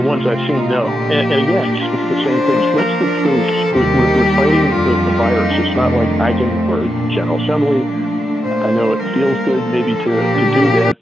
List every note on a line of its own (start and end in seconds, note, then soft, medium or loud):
0.00 0.66 C3 medium
0.00 0.33 A3 medium
0.00 0.82 F4 medium
0.07 0.33 A3 soft
0.31 0.85 A3 soft
0.31 0.58 C4 soft
0.57 0.81 D#4 soft
0.82 1.65 A#2 medium
0.82 1.07 D3 medium
0.82 1.83 A#3 medium
0.82 1.83 G4 medium
1.06 1.32 F3 soft
1.30 1.57 A#3 soft
1.56 1.82 D4 soft
1.80 2.06 A#3 soft
1.80 2.79 D4 medium
1.80 2.31 F4 medium
2.05 2.29 F3 medium
2.27 2.54 D3 medium
2.27 2.79 C5 medium
2.52 2.77 F3 medium
2.76 3.74 F3 medium
2.76 3.01 A#3 medium
2.76 3.27 A#4 medium
3.00 3.26 D4 medium
3.25 3.51 A#3 medium
3.25 3.74 A4 medium
3.49 3.72 F3 medium
3.73 4.56 D#2 medium
3.73 4.00 C3 medium
3.73 5.77 G3 medium
3.73 4.74 G4 loud
3.98 4.24 D#3 medium
4.23 4.49 G3 medium
4.47 4.71 C4 medium
4.71 5.57 F2 medium
4.71 4.99 D3 medium
4.71 5.25 F4 medium
4.97 5.23 F3 medium
5.22 5.50 A#3 medium
5.22 5.76 D#4 medium
5.49 5.74 D4 medium
5.74 6.63 F2 medium
5.74 6.01 C3 medium
5.74 6.83 A3 medium
5.74 6.28 D4 medium
6.00 6.28 D#3 soft
6.26 6.55 F3 soft
6.26 6.80 C4 medium
6.53 6.79 A3 soft
6.80 7.08 A#2 soft
6.80 7.72 A#2 medium
6.80 7.79 A#3 medium
6.80 8.42 D4 medium
7.07 7.35 D3 soft
7.33 7.64 F3 soft
7.62 7.91 A#3 soft
7.90 8.18 F3 soft
7.90 9.03 A3 medium
8.17 8.47 D3 soft
8.44 8.74 A#2 soft
8.44 9.01 C5 medium
8.73 9.02 D3 soft
9.00 9.29 F3 soft
9.00 9.58 G3 soft
9.00 9.56 A#4 medium
9.28 9.56 A#3 soft
9.54 9.83 F3 soft
9.54 10.09 F3 soft
9.54 10.07 A4 medium
9.81 10.07 D3 soft
10.08 10.92 A#2 medium
10.08 10.37 F3 medium
10.08 10.35 A#3 medium
10.08 10.92 G4 loud
10.34 10.63 D3 medium
10.34 10.62 D4 medium
10.61 10.89 F3 medium
10.61 10.88 A#3 medium
10.86 10.92 D3 medium
10.86 10.92 D4 medium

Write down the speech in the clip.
ones I've seen, no. And, and again, it's the same thing. Let's get through this. We, we're, we're fighting the, the virus. It's not like I can, or General Assembly, I know it feels good maybe to, to do that,